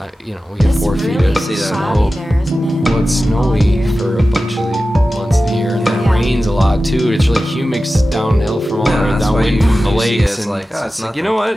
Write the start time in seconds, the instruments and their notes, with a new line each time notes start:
0.59 sub bass D1, tine electric piano D3 F3 C4, kick, closed hi-hat
0.65 tine electric piano E4
0.99 closed hi-hat
1.19 kick, cross-stick
1.35 cross-stick, closed hi-hat
1.74 closed hi-hat
1.95 sub bass E1, kick, closed hi-hat
2.12 closed hi-hat
2.31 kick
2.46 tine electric piano D3 F3 C4, closed hi-hat
2.51 tine electric piano E4
2.70 closed hi-hat
2.82 tine electric piano C3 F#3 A#3, closed hi-hat
2.86 sub bass D1, tine electric piano C#4, cross-stick
2.94 tine electric piano D4
3.23 sub bass F#1, closed hi-hat
3.43 closed hi-hat
3.58 sub bass G1, tine electric piano A2 G3 A3, kick, closed hi-hat
3.64 tine electric piano A#2 F4
3.99 closed hi-hat
4.19 kick, cross-stick
4.35 cross-stick, closed hi-hat
4.57 celesta A#4 G5
4.73 celesta A5, closed hi-hat
4.95 sub bass A1, celesta D5 A#5, kick, closed hi-hat
5.12 closed hi-hat
5.31 celesta A4 F5, kick
5.46 tine electric piano A#2 G3 A3, closed hi-hat
5.52 tine electric piano F4
5.70 closed hi-hat
5.86 cross-stick, closed hi-hat
6.06 kick
6.23 sub bass E1, closed hi-hat
6.43 closed hi-hat
6.59 sub bass D1, tine electric piano D3 F3 C4, kick, closed hi-hat
6.65 tine electric piano E4
6.99 closed hi-hat
7.20 kick, cross-stick
7.35 cross-stick, closed hi-hat
7.73 tine electric piano D5, closed hi-hat
7.95 sub bass E1, tine electric piano C5, kick, closed hi-hat
8.12 tine electric piano A4, closed hi-hat
8.31 tine electric piano G4, kick
8.47 tine electric piano F4, closed hi-hat
8.70 tine electric piano E4, closed hi-hat
8.82 tine electric piano C3 F#3 A#3, closed hi-hat
8.86 sub bass D1, tine electric piano D4, cross-stick
9.23 sub bass F#1, closed hi-hat
9.43 closed hi-hat
9.59 sub bass G1, tine electric piano A#2 G3 A3, kick, closed hi-hat
9.64 tine electric piano F4
9.99 closed hi-hat
10.19 kick, cross-stick, closed hi-hat